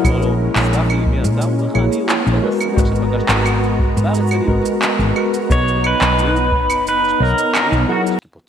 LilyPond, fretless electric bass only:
\new Staff \with { instrumentName = "Fretless electric bass" } { \clef bass \time 4/4 \key b \major \tempo 4 = 88 ais,,8 r16 ais,,4 ais,8 r16 ais,,16 r8 ais,,16 r8 | gis,,8 r16 gis,,4 gis,8 r16 gis,,16 r8 gis,,16 r8 | b,,8 r16 b,,4 fis,,8 r16 b,,16 r8 b,,16 r8 | }